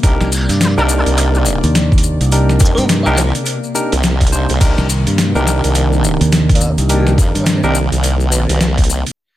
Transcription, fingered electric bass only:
X:1
M:4/4
L:1/16
Q:"Swing 16ths" 1/4=105
K:Cm
V:1 name="Fingered electric bass" clef=bass
z C,,2 G,,2 z6 E,,4 C,,- | C,,2 z G,,2 z8 z3 | z C,,2 G,,2 z6 E,,4 C,,- | C,,2 z G,,2 z8 z3 |]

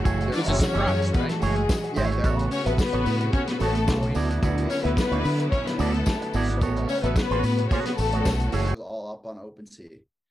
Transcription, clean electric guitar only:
X:1
M:4/4
L:1/16
Q:1/4=110
K:A
V:1 name="Clean electric guitar"
[A,EGc]2 z [A,EGe] z [A,EGc] z4 [A,EGc] z3 [A,EGc] [A,EGc] | [B,FAc]2 z [B,FAe] z [B,FAc] z4 [B,FAc] z3 [B,EFd] [B,EFd] | [B,EFd]2 z [B,EFe] z [B,EFd] z4 [B,EFd] z3 [B,EFd] [B,EFd] | [B,FAc]2 z [B,FAe] z [B,FAc] z2 [B,FAc] z2 [B,FAc] z2 [A,EGc] [A,EGc] |]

